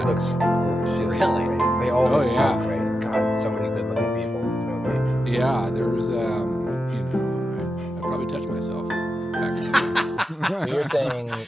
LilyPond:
<<
  \new Staff \with { instrumentName = "Felt piano" } { \time 3/4 \key f \major \tempo 4 = 70 r8 <f'' a''>4 <g'' bes''>8 <a'' c'''>4 | <e'' a''>4 <c'' e''>4 <bes' d''>4 | <a' c''>2~ <a' c''>8 r8 | r8 <c'' a'' c'''>4 <a'' a'''>8 <g'' g'''>4 | }
  \new Staff \with { instrumentName = "Felt piano" } { \time 3/4 \key f \major <f,, f,>8 <a c' f'>8 <a c' f'>8 <a c' f'>8 <a c' f'>8 <a c' f'>8 | <a,, a,>8 <a c' e'>8 <a c' e'>8 <a c' e'>8 bes,8 <f bes d'>8 | <c, c>8 <f a f'>8 <f a f'>8 <f a f'>8 c8 <e g g'>8 | f,8 <a f'>8 <f a f'>8 <a f'>8 <f a f'>8 <a f'>8 | }
>>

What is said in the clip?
she looks gr- she looks Really? great. They all Oh, look yeah. so great. God, so many good-looking people in this movie. Yeah, there's um, you know, I I probably touched myself back in the So you're saying